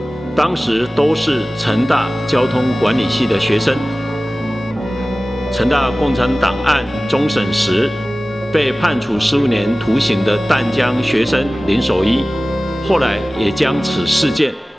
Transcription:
Already playing: D2 F#3 B3 F#4 B4
0.24 B3
0.59 A1 E3 C#5
0.96 A3
1.32 A4
1.67 C#4
2.02 A4
2.36 A3
2.70 A1
3.05 E2
3.38 A4
3.74 C#4
4.08 A4
4.41 A3
4.76 B1 G3 B4
5.12 G3
5.46 D5
5.82 G4
6.18 D5
6.56 G3
6.91 A1 G#3 C#5
7.31 G#3
7.68 C#5
8.04 G#4
8.41 C#5
8.80 G#3
9.13 A1 F#3 C#5
9.33 F#4
9.50 E4
9.67 C#5
9.86 E4
10.03 F#4
10.20 E4
10.37 C#5
10.55 E4
10.74 F#4
10.92 E4
11.09 C#5
11.25 C2 E3 C5
11.44 G4
11.62 E4
11.80 C5
11.97 E4
12.15 G4
12.32 E4
12.49 C5
12.66 E4
12.85 G4
13.01 E4
13.19 C5
13.35 D2 F#3 C#5
13.52 F#4
13.70 F#3
13.89 C#5
14.05 F#4
14.22 C#5

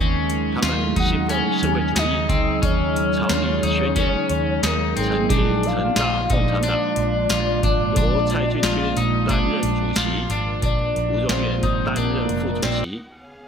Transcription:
Already playing: D#2 C#3 F#3 G#3 C#4 D#4 G#4
0.30 closed hi-hat
0.62 D#2 F4, snare, closed hi-hat, tambourine
0.96 D#2 D#4 F#5, kick, closed hi-hat
1.29 C#4 G#5, closed hi-hat
1.62 D#2, closed hi-hat
1.96 D#2 D#4 D#5, snare, closed hi-hat, tambourine
2.29 C#2 C4, kick, closed hi-hat
2.62 D#2 C#4 C#5, kick, closed hi-hat
2.96 closed hi-hat
3.29 D#2 F4, snare, closed hi-hat, tambourine
3.63 D#2 D#4, closed hi-hat
3.96 C#4, kick, closed hi-hat
4.29 D#2, closed hi-hat
4.63 D#2 D#4 A#4, snare, closed hi-hat, tambourine
4.96 G#1 C4 G#4, closed hi-hat
5.29 A#1 A#2 F3 G#3 A#3 D4 F4, kick, closed hi-hat
5.63 F5, closed hi-hat
5.96 A#1 F4, snare, closed hi-hat, tambourine
6.30 A#1 D#4 D5, kick, closed hi-hat
6.63 D4, closed hi-hat
6.96 A#1, closed hi-hat
7.29 A#1 F4, snare, closed hi-hat, tambourine
7.63 G#1 D4, kick, closed hi-hat
7.96 A#1 D4, kick, closed hi-hat
8.30 closed hi-hat
8.63 A#1 F4, snare, closed hi-hat, tambourine
8.97 A#1 D#4, closed hi-hat
9.29 D4, kick, closed hi-hat
9.63 A#1, closed hi-hat
9.96 A#1 F4, snare, closed hi-hat, tambourine
10.29 G#1 D4, closed hi-hat
10.62 A#1 A#2 F3 G#3 A#3 D4 F4 D5, kick, closed hi-hat
10.96 A#1, closed hi-hat
11.29 A#1 F4 C5, snare, closed hi-hat
11.63 G#1 D#4, kick, closed hi-hat
11.96 A#1 D4 A#4, closed hi-hat
12.29 F1, closed hi-hat
12.62 A#1 C4 D5, snare, closed hi-hat

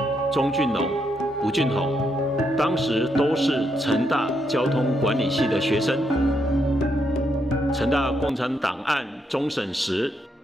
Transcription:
Already playing: C#3 C#5 G#5 C#6
0.18 G#5 C#6
0.38 G#5, kendang slap
0.58 G#5 C#6
0.79 D4 G#4 G#5, kendang slap, kendang high
1.00 G#5
1.20 G#5, kendang high
1.39 G#5, kendang slap
1.59 C#3 G#4 E5 G#5, kendang high
1.79 C#5 G#5, kendang slap
1.99 E5 G#5, kendang low
2.19 C#5 G#5
2.38 D4 E4 E5, kendang slap, kendang low
2.58 C#5 E5
2.77 C#5 E5, kendang low
2.96 C#5, kendang slap
3.15 C#4 C#5 E5, kendang low
3.34 C#5 D5, kendang slap
3.53 E5, kendang slap
3.73 C#5 D5, kendang slap
3.91 D4 E4 E5, kendang slap, kendang high
4.10 D5 E5
4.29 D5 E5, kendang slap, kendang high
4.47 D5, kendang slap
4.65 C#3 D4 D5 E5, kendang high
4.83 C#5 D5, kendang slap
5.01 E5, kendang low
5.20 C#5 D5
5.38 D4 E4 E5, kendang slap, kendang low
5.56 C#5 E5
5.74 C#5 E5, kendang slap, kendang low
5.92 C#5, kendang slap
6.09 C#4 C#5 D5
6.15 C#2
6.27 C#5
6.45 D5
6.63 C#5
6.81 D4 D5, kendang high, kendang low
6.98 C#5 D5, kendang slap
7.16 C#5 D5, kendang high
7.34 D5, kendang slap
7.51 C#4 C#5, kendang low
7.69 C#5 G#5, kendang slap
7.87 C#5
8.05 C#5, kendang slap
8.22 C#4 D4 C#5, kendang low

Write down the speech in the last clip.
钟俊龙、吴俊宏，当时都是成大交通管理系的学生。成大共产党案终审时。